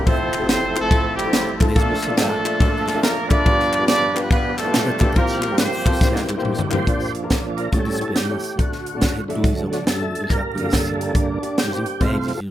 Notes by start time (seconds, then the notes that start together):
0.05 F1 F2 F3 A3 C4 E4 F4 A4 C5, kick, ride
0.33 clap, ride
0.40 A3 C4 E4 F4 G4
0.48 C4 E4 A4 C5, snare, ride
0.75 A3 C4 E4 F4 C5, clap, ride
0.81 A3 C4 E4 A4
0.91 A3 C4 E4 F4 C5, kick, ride
1.16 G3 C4 E4 G4, clap, ride
1.25 A3 C4 E4 F4 C5
1.33 snare, ride
1.60 A3 C4 E4 F4 A4, kick, clap, ride
1.75 A#1 A#2 F3 A3 A#3 D4 F4 A4 D5, kick, ride
2.03 clap, ride
2.09 A#3 D4 F4 A4 D5
2.17 A3 D4 F4 A4, snare, ride
2.44 A#3 D4 F4 A4 E5, clap, ride
2.59 A#3 D4 F4 A4 D5, kick, ride
2.88 snare, clap, ride
2.95 A#3 D4 F4 A4 E5
3.02 A#3 A#4, snare, ride
3.29 A#3 D4 F4 A4 B4 D5 E5, kick, clap, ride
3.45 G1 G2 F3 G3 A#3 B3 D4 F4 G4 D5, kick, ride
3.51 B3
3.60 snare
3.73 clap, ride
3.79 B3 D4 F4 G4 D5
3.87 D4 F4 B4 D5, snare, ride
4.14 B3 D4 F4 G4 B4, clap, ride
4.23 B3 B4
4.30 B3 D4 F4 G4 B4 F5, kick, ride
4.58 A3 D4 F4 A4, snare, clap, ride
4.65 B3 D4 F4 G4 B4
4.74 snare, ride
5.00 B3 D4 F4 G4 D5, kick, clap, ride
5.16 C2 C3 F3 G3 A#3 C4 F4 G4 A#4 C5, kick, ride
5.42 clap, ride
5.51 A#3 C4 F4 G4 A#4
5.58 C4 F4 G4 C5, snare, ride
5.86 A#3 C4 F4 G4 A4, kick, clap, ride
6.01 C2 C3 E3 G3 A#3 C4 E4 F#4 G4 C5, kick, snare
6.07 G4
6.16 snare
6.29 clap
6.37 A#3 C4 E4 G4 C5
6.45 D4 G4, mid tom
6.59 floor tom
6.70 A#3 C4 E4 G4 C5, clap, floor tom
6.87 A#1 A#2 F3 A#3 D4 F4 D5, kick, closed hi-hat
7.15 closed hi-hat
7.22 A#3 D4 F4 A#4
7.30 kick, snare, closed hi-hat
7.57 A#3 D4 F4 A#4 D5, closed hi-hat
7.72 A1 A2 G3 C#4 A4, kick, closed hi-hat
8.00 A3 E4 G4 C#5, closed hi-hat
8.16 G4, snare, closed hi-hat
8.29 A3 E4 G4 C#5
8.44 closed hi-hat
8.57 D2 D3 A3 D4 F#4 D5, kick, closed hi-hat
8.72 snare
8.86 closed hi-hat
8.94 A3 D4 F#4 D5
9.01 kick, snare, closed hi-hat
9.28 D3 F#3 A3 D4 F#4 E5, closed hi-hat
9.44 kick, closed hi-hat
9.71 A3 D4 F#4 D5, snare, closed hi-hat
9.87 A4, snare, closed hi-hat
10.00 A3 D4 F#4 E5
10.15 closed hi-hat
10.24 A4
10.29 G1 G2 A#3 D4 G4 A#4 D5, kick, closed hi-hat
10.55 G2 D3 A#3, closed hi-hat
10.64 A#3 D4 G4 F5
10.71 A4, kick, snare, closed hi-hat
10.98 A#3 D4 G4 D5, closed hi-hat
11.13 G2 D3 A#3 D4, kick, closed hi-hat
11.41 A#3 D4 G4 D5, closed hi-hat
11.58 G4, snare, closed hi-hat
11.70 A#3 D4 G4 C5
11.86 closed hi-hat
12.00 C2 C3 A3 C4 F4 C5, kick, closed hi-hat
12.28 closed hi-hat
12.35 A3 C4 F4 A4